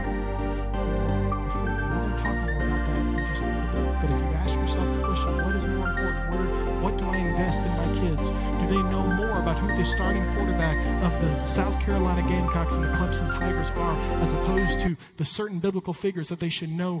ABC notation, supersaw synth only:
X:1
M:4/4
L:1/16
Q:1/4=129
K:Gm
V:1 name="Supersaw synth"
[DGB]3 [DGB]2 z [DGc]3 [DGc]2 [DGc]2 [DGA]3 | [DFB]3 [DFB]2 z [DFc]3 [DFc]2 [DFc]2 [DFG]3 | [CDG]3 [CDG]2 z [CDA]3 [CDA]2 [CDA]2 [CDF]3 | [CFG]3 [CFG]2 z [CFA]3 [CFA]2 z [CFA] [CFA]3 |
[DGB]3 [DGB]2 z [DGc]3 [DGc]2 [DGc]2 [DGA]3 | [DFB]3 [DFB]2 z [DFc]3 [DFc]2 [DFc]2 [DFG]3 | [CDG]3 [CDG]2 z [CDA]3 [CDA]2 [CDA]2 [CDF]3 | [CFG]3 [CFG]2 z [CFA]3 [CFA]2 [CFA]2 [CFG]3 |]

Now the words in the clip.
you're a fool. And we're going to talk more about that in just a little bit. But if you ask yourself the question, what is more important? Where, what do I invest in my kids? Do they know more about who the starting quarterback of the South Carolina Gamecocks and the Clemson Tigers are, as opposed to the certain biblical figures that they should know